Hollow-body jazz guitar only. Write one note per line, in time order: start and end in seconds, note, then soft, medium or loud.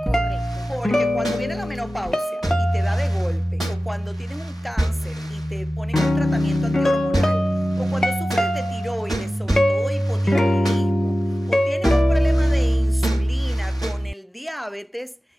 0.00 0.11 D#5 medium
0.14 0.93 F5 medium
0.85 4.77 G#3 soft
0.91 4.80 B3 soft
0.91 2.12 D5 medium
2.13 2.47 D#5 medium
2.51 4.41 F5 medium
5.94 9.48 D#3 soft
5.98 6.73 F#3 soft
5.98 6.74 C#4 soft
6.74 9.49 F#3 soft
6.74 9.50 C#4 soft
6.85 7.19 C#5 medium
7.23 8.01 D#5 medium
8.03 8.36 F#5 medium
8.38 9.55 F5 medium
9.56 10.36 C#5 medium
10.27 11.83 G3 soft
10.32 11.83 C#4 soft
10.32 11.84 F4 soft
10.39 11.52 A#4 soft
11.53 11.85 C#5 medium
11.84 14.13 A#3 soft
11.84 14.13 E4 soft
11.84 11.90 G4 soft
11.91 13.82 D5 medium